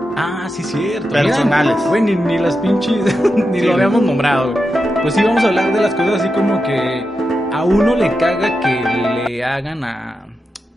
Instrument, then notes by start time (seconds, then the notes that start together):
steel pan
0.02 F4
0.10 A3 C4 F4
0.64 A3 C4 F4
0.74 A3 C4 E4
1.04 A3 C4 F4
1.26 E4
1.44 B3 D4 G4
1.55 B3 D4 F4
1.66 E4
1.77 B3 D4 G4
1.86 E4
2.25 B3 D4 F4
2.37 B3 D4 G4
2.46 D4
2.66 B3 D4 G4
2.87 B3
2.95 B3
3.02 B3
3.08 B3 D4 G4
3.18 B3 D4 G4
3.25 B3
3.33 B3
3.40 B3 D4 G4
3.47 B3
3.55 B3
3.61 B3
3.69 B3
3.77 B3
3.86 B3
3.90 B3 D4 G4
4.01 B3 D4 A4
4.31 B3 D4 F4
4.56 D5
4.73 C4 E4 G4 E5
4.84 C4 E4 A4
4.96 E5
5.14 C4 E4 A4 A5
5.37 G5
5.55 C4 E4 A4 G5
5.66 C4 E4 G4
5.78 E5
5.99 G5
6.07 C4 E4 A4
6.20 E5
6.27 E5
6.34 C4 E4 A4 E5
6.41 E5
6.47 C4 E4 A4 E5
6.56 E5
6.63 E5
6.72 E5
6.77 C4 E4 A4 E5
6.86 E5
7.18 C4 E4 A4
7.30 C4 E4 A4
7.70 C4 E4 A4
7.80 D5
8.00 C4 F4 A4 E5
8.10 C4 F4 C5
8.22 E5
8.42 C4 F4 A4 A5
8.64 G5
8.83 C4 F4 A4 G5
8.93 C4 F4 A4
9.04 E5